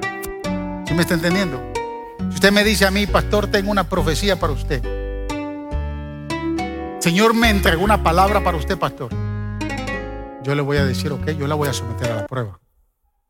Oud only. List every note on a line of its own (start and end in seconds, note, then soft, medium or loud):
0.02 0.44 G4 medium
0.44 0.87 D4 medium
0.87 1.30 E4 medium
1.30 1.75 F#4 medium
1.75 3.49 A#4 medium
5.30 6.27 D4 medium
6.30 6.58 E4 medium
6.58 7.43 F#4 medium
7.44 8.27 F4 medium
8.27 9.56 C#4 medium
9.61 9.69 D#4 medium
9.69 9.77 C#4 medium
9.78 9.86 C4 medium
9.87 9.95 C#4 medium
12.04 12.27 D4 medium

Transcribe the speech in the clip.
¿Sí me está entendiendo? Si usted me dice a mí, pastor, tengo una profecía para usted. Señor me entregó una palabra para usted, pastor. Yo le voy a decir, ok, yo la voy a someter a la prueba.